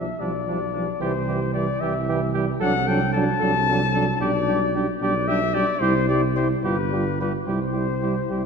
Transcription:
Already playing: B1 E5
0.19 B1 F3 G3 D4 D5
0.47 F3 G3 D4
0.73 F3 G3 D4
1.01 C2 E3 G3 G4 C5
1.27 E3 G3 G4
1.53 E3 G3 G4 D5
1.81 C2 E3 G3 G4 E5
2.08 E3 G3 G4
2.34 E3 G3 G4
2.60 C2 F#3 D4 A4 F#5
2.87 F#3 D4 A4 G5
3.13 F#3 D4 A4 A5
3.40 C2 F#3 D4 A4
3.68 F#3 D4 A4
3.93 F#3 D4 A4
4.20 B1 G3 D4 G4 D5
4.48 G3 D4 G4
4.74 G3 D4 G4
5.01 B1 G3 D4 G4 D5
5.27 G3 D4 G4 E5
5.53 G3 D4 G4 D5
5.80 C2 G3 E4 G4 C5
6.08 G3 E4 G4 D5
6.35 G3 E4 G4 C5
6.63 G1 G3 F4 G4 B4
6.91 G3 F4 G4
7.19 G3 F4 G4 B4
7.47 C2 G3 E4 G4 C5
7.73 G3 E4 G4
8.02 G3 E4 G4
8.30 C2 G3 E4 G4

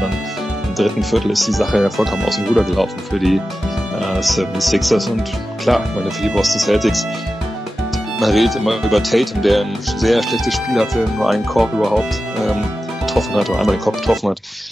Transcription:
Already playing: C#5 E5
0.00 A4
0.11 D3 A3 C#4 D4 F#4 A4 C#5 F#5, kick, cross-stick, ride
0.24 A4 C#5 F#5
0.36 A3 C#4 D4 F#4 A4 C#5 D5 F#5, cross-stick, ride
0.48 A4 C#5 F#5, kick, ride
0.57 D5
0.64 A2 C#5, kick, cross-stick, ride
0.77 A3 C#4 F#4 A4 C#5 F#5
0.89 muted cavaquinho stroke, cross-stick, ride
1.01 B3 D4 A4 C#5 F#5, kick, ride
1.15 G3 D4 A4 B4 G5, kick, cross-stick, ride
1.29 A4 B4 G5
1.41 C#5, muted cavaquinho stroke, cross-stick, ride
1.53 B3 D4 A4 B4 D5 G5, kick, ride
1.68 D3, kick, cross-stick, ride
1.82 A4 B4 G5
1.93 D4 A4 B4 E5 G5, cross-stick, ride
2.05 B3 D4 A4 B4 G5, kick, ride
2.20 G3 D4 A4 B4 G5, kick, cross-stick, ride
2.34 A4 B4 G5
2.45 B3 D4 A4 B4 D5 G5, cross-stick, ride
2.57 A4 B4 G5, kick, ride
2.72 D3 B3 D4 A4 B4, kick, cross-stick, ride
2.86 A4 B4 G5
2.98 muted cavaquinho stroke, cross-stick, ride
3.10 A4 B4 G5, kick, ride
3.24 E3 G3 B3 E4 G4 B4 E5, kick, cross-stick, ride
3.38 G4 B4 E5
3.50 C#5, cross-stick, ride
3.62 G3 B3 E4 G4 B4 D5 E5, kick, ride
3.77 B2, kick, cross-stick, ride
3.90 G3 B3 E4 G4 B4 E5
4.01 E4 G4 B4 E5, cross-stick, ride
4.13 G4 B4 E5, kick, ride
4.28 E3 G3 B3 E4 G4 B4 E5, kick, cross-stick, ride
4.42 G4 B4 E5
4.53 E4 G4 B4 E5, cross-stick, ride
4.66 G3 B3 E4 G4 B4 E5, kick, ride
4.81 B2, kick, cross-stick, ride
4.94 G3 B3 E4 G4 B4 E5
5.06 muted cavaquinho stroke, cross-stick, ride
5.18 G4 B4 E5, kick, ride
5.32 A2 A3 C#4 E4 A4 C#5 E5, kick, cross-stick, ride
5.46 A4 C#5 E5
5.58 C#5, muted cavaquinho stroke, cross-stick, ride
5.70 A3 E4 A4 C#5 D5 E5, kick, ride
5.85 E3, kick, cross-stick, ride
5.98 A4 C#5 E5
6.10 E4 A4 C#5 E5, cross-stick, ride
6.22 A3 C#4 E4 A4 C#5 E5, kick, ride
6.36 A2 E4 A4 C#5 E5, kick, cross-stick, ride
6.50 A4 C#5 E5
6.61 A3 C#4 E4 A4 C#5 E5, cross-stick, ride
6.74 A4 C#5 E5, kick, ride
6.89 E3 A3 C#4 E4 E5, kick, cross-stick, ride
7.02 A4 C#5 E5
7.14 muted cavaquinho stroke, cross-stick, ride
7.26 A4 C#5 E5, kick, ride
7.41 D3 A3 E4 F#4 A4 D5 F#5, kick, cross-stick, ride
7.54 A4 D5 F#5
7.66 muted cavaquinho stroke, cross-stick, ride
7.78 A3 E4 F#4 A4 D5 F#5, kick, ride
7.93 A3 F#5, kick, cross-stick, ride
8.06 A4 D5 F#5 A5
8.18 E4 A4 D5 F#5, cross-stick, ride
8.30 A3 E4 F#4 A4 D5 F#5 G5, kick, ride
8.45 D3 E4 A4 D5 F#5, kick, cross-stick, ride
8.58 A3 E4 F#4 A4 D5 F#5
8.70 A3 E4 F#4 A4 D5 E5 F#5, cross-stick, ride
8.83 A4 D5 F#5, kick, ride
8.97 A3 E4 F#4, kick, cross-stick, ride
9.11 A4 D5 F#5
9.23 muted cavaquinho stroke, cross-stick, ride
9.35 B3 G4 A4 D5 F#5, kick, ride
9.49 D3 D4 A4 B4 G5, kick, cross-stick, ride
9.63 A4 B4 G5
9.75 muted cavaquinho stroke, cross-stick, ride
9.87 B3 G4 A4 B4 G5, kick, ride
10.02 D3 F#5, kick, cross-stick, ride
10.15 A4 B4 G5 A5
10.27 D4 A4 B4 G5, cross-stick, ride
10.39 B3 G4 A4 B4 G5, kick, ride
10.53 D3 D4 A4 B4 G5, kick, cross-stick, ride
10.67 B3 G4 A4 G5
10.79 B3 D4 G4 A4 B4 E5 G5, cross-stick, ride
10.91 A4 B4 F#5 G5, kick, ride
11.07 D3 B3 G4 A4 G5, kick, cross-stick, ride
11.20 A4 B4 G5
11.32 muted cavaquinho stroke, cross-stick, ride
11.44 A4 B4 G5, kick, ride
11.58 E3 B3 E4 G4 B4 E5, kick, cross-stick, ride
11.72 G4 B4 E5
11.84 D5, muted cavaquinho stroke, cross-stick, ride
11.95 B3 E4 G4 B4 E5, kick, ride
12.11 B2, kick, cross-stick, ride
12.24 G4 B4 E5
12.36 B3 E4 G4 B4 E5 F#5, cross-stick, ride
12.48 G4 B4 E5, kick, ride
12.63 E3 B3 E4 G4 B4 E5, kick, cross-stick, ride
12.77 G4 B4 E5
12.88 E4 G4 B4 E5 G5, cross-stick, ride
13.01 B3 E4 G4 B4 E5 A5, kick, ride
13.16 B2, kick, cross-stick, ride
13.29 G4 B4 E5
13.41 B3 E4 G4 B5, cross-stick, ride
13.54 G4 B4 E5, kick, ride
13.68 A3 E4 G4 A4 C#5 G5, kick, cross-stick, ride
13.82 A4 C#5 G5
13.93 D5, muted cavaquinho stroke, cross-stick, ride
14.06 E4 G4 A4 C#5 E5 G5, kick, ride

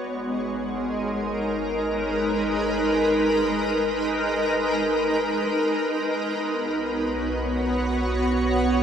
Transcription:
Already playing: G#1 G#3 B3 D#4 F#4 A#4 C#5
0.97 B4
5.93 B1 B3
6.30 F#4
6.47 C#5

